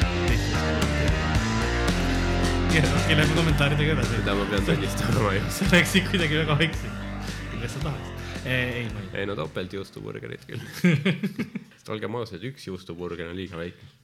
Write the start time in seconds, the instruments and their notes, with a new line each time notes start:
Already playing: string machine D4 A#4 G5
0.00 picked electric bass F2, overdriven electric guitar F3 C4 F4, kick, crash
0.26 picked electric bass G1, overdriven electric guitar G2 D3, kick, crash
0.53 picked electric bass D#2, overdriven electric guitar D#3 A#3 D#4, crash
0.79 picked electric bass D2, overdriven electric guitar D3 A3 D4, snare, crash
1.07 picked electric bass D#2, overdriven electric guitar D#3 A#3 D#4, kick, crash
1.34 picked electric bass A1, overdriven electric guitar A2 E3 A3, kick, crash
1.60 picked electric bass A#1, overdriven electric guitar A#2 F3 A#3, crash
1.86 picked electric bass F1, overdriven electric guitar F2 C3 F3, string machine C4 F4 F5, snare, crash
2.14 crash
2.43 snare
2.70 snare
2.84 snare
2.94 picked electric bass G1, overdriven electric guitar G2 D3 G3, string machine G5, snare
2.98 string machine D4 A#4
3.20 picked electric bass F1, overdriven electric guitar F2 C3 F3, snare
3.36 snare
3.46 picked electric bass G1, overdriven electric guitar G2 D3 G3 A#3 D4, kick, open hi-hat
3.50 clean electric guitar G2
3.78 clean electric guitar G2 D3
4.03 overdriven electric guitar G2 D3 G3 A#3 D4, snare, open hi-hat
4.30 overdriven electric guitar G2 D3 G3 A#3 D4
4.57 picked electric bass G1, overdriven electric guitar G2 D3 G3 A#3 D4, kick, open hi-hat
4.85 clean electric guitar G2 D3 G3
5.10 overdriven electric guitar G2 D3 G3 A#3 D4, snare, open hi-hat
5.37 overdriven electric guitar G2 D3 G3 A#3 D4
5.64 picked electric bass G1, overdriven electric guitar G2 D3 G3 A#3 D4, kick, open hi-hat
5.93 clean electric guitar G2 D3
6.18 overdriven electric guitar G2 D3 G3 A#3 D4, snare, open hi-hat
6.45 overdriven electric guitar G2 D3 G3 A#3 D4
6.71 picked electric bass G1, overdriven electric guitar G2 D3 G3 A#3 D4, kick, open hi-hat
7.01 clean electric guitar G2 D3 G3
7.27 overdriven electric guitar G2 D3 G3 A#3 D4, snare, open hi-hat
7.53 overdriven electric guitar G2 D3 G3 A#3 D4
7.69 snare
7.79 picked electric bass F1, overdriven electric guitar F2 C3 F3 A3 C4, kick, open hi-hat
8.10 clean electric guitar F2 C3
8.33 overdriven electric guitar F2 C3 F3 A3 C4, snare, open hi-hat
8.61 overdriven electric guitar F2 C3 F3 A3 C4
8.89 picked electric bass F1, overdriven electric guitar F2 C3 F3 A3 C4, kick, open hi-hat
9.16 clean electric guitar F2 C3 F3
9.43 overdriven electric guitar F2 C3 F3 A3 C4, snare, open hi-hat
9.68 overdriven electric guitar F2 C3 F3 A3 C4
9.86 snare
9.97 picked electric bass C2, overdriven electric guitar C3 G3 C4 D#4, kick, open hi-hat
10.23 clean electric guitar C3 G3
10.50 overdriven electric guitar C3 G3 C4 D#4, cross-stick, open hi-hat
10.77 overdriven electric guitar C3 G3 C4 D#4
10.92 kick
11.04 picked electric bass C2, overdriven electric guitar C3 G3 C4 D#4, kick, open hi-hat
11.32 clean electric guitar C3 G3 C4
11.58 overdriven electric guitar C3 G3 C4 D#4, cross-stick, open hi-hat
11.85 overdriven electric guitar C3 G3 C4 D#4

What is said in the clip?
teist ei oska kommenteerida või? jah, okei okay,, lähme kommentaaridega edasi. seda ma pean tunnistama, ma ei oska. sa läksid kuidagi väga vaikseks. Kas sa tahaks? ei, ma ei. ei no topelt juustuburgerit küll. sest olgem ausad, üks juustuburger on liiga väike.